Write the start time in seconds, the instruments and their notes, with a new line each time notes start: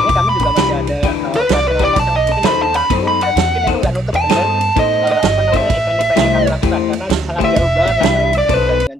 Already playing: clean electric guitar E3 D4 G4 B4, lead electric guitar D6
0.09 upright bass E1, muted clean electric guitar stroke, kick, ride
0.29 lead electric guitar B5
0.39 upright bass A1, muted clean electric guitar stroke, ride
0.43 lead electric guitar B5
0.56 upright bass C2, clean electric guitar E3 D4 G4 B4, snare, ride
0.87 muted clean electric guitar stroke, ride
1.03 upright bass D2, clean electric guitar E3 D4 G4 B4, kick, ride
1.34 lead electric guitar B4, muted clean electric guitar stroke, ride
1.49 upright bass C2, muted clean electric guitar stroke, snare, ride
1.53 lead electric guitar D5
1.68 lead electric guitar B4
1.79 clean electric guitar E3 D4 G4 B4, kick, ride
1.83 lead electric guitar D5
1.96 upright bass B1, lead electric guitar A5, muted clean electric guitar stroke, kick, ride
2.16 lead electric guitar D#5
2.27 muted clean electric guitar stroke, ride
2.32 lead electric guitar A5
2.42 upright bass D#2, clean electric guitar B3 D#4 A4 C5, lead electric guitar B5, snare, ride
2.62 lead electric guitar A5
2.74 lead electric guitar B5, muted clean electric guitar stroke, ride
2.90 upright bass F#2, clean electric guitar B3 D#4 A4 C5, kick, ride
3.08 lead electric guitar B5
3.21 lead electric guitar F#5, muted clean electric guitar stroke, ride
3.36 upright bass E2, muted clean electric guitar stroke, snare, ride
3.67 clean electric guitar B3 D#4 A4 C5, kick, ride
3.83 upright bass B1, muted clean electric guitar stroke, kick, ride
4.13 upright bass E2, lead electric guitar A5, muted clean electric guitar stroke, ride
4.29 upright bass G2, clean electric guitar B3 D#4 A4 C5, snare, ride
4.60 muted clean electric guitar stroke, ride
4.76 upright bass A2, clean electric guitar B3 D#4 A4 C5, lead electric guitar D#5, kick, ride
5.06 muted clean electric guitar stroke, ride
5.12 lead electric guitar D#5
5.22 upright bass G1, muted clean electric guitar stroke, snare, ride
5.52 clean electric guitar B3 D#4 A4 C5, kick, ride
5.57 lead electric guitar E5
5.69 upright bass A1, muted clean electric guitar stroke, kick, ride
5.99 muted clean electric guitar stroke, ride
6.16 upright bass C2, clean electric guitar A3 E4 G4 C5, snare, ride
6.47 muted clean electric guitar stroke, ride
6.62 upright bass E2, clean electric guitar A3 E4 G4 C5, kick, ride
6.93 muted clean electric guitar stroke, ride
7.09 upright bass D2, muted clean electric guitar stroke, snare, ride
7.39 clean electric guitar A3 E4 G4 C5, kick, ride
7.44 lead electric guitar E5
7.55 upright bass E1, muted clean electric guitar stroke, kick, ride
7.85 upright bass A1, muted clean electric guitar stroke, ride
8.00 upright bass C2, clean electric guitar E3 D4 G4 B4, ride
8.04 snare
8.32 muted clean electric guitar stroke, ride
8.38 lead electric guitar D5
8.49 upright bass B1, clean electric guitar B3 D#4 A4 C5, kick, ride
8.54 lead electric guitar B4
8.69 lead electric guitar B4
8.79 muted clean electric guitar stroke, ride